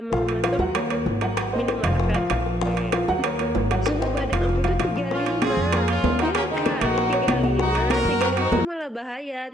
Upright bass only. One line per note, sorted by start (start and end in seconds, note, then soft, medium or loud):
0.12 0.56 A#1 medium
0.59 1.02 D#2 medium
1.06 1.78 G#1 medium
1.83 2.13 F1 medium
2.15 2.29 A1 medium
2.30 3.03 A#1 medium
3.08 3.52 D#2 loud
3.55 4.28 G#1 medium
4.32 4.76 F1 medium
4.79 5.52 A#1 medium
5.57 6.00 F2 medium
6.04 6.76 D#2 medium
6.81 7.25 A#1 medium
7.28 8.00 C2 medium
8.05 8.48 F#2 medium
8.52 8.65 F2 medium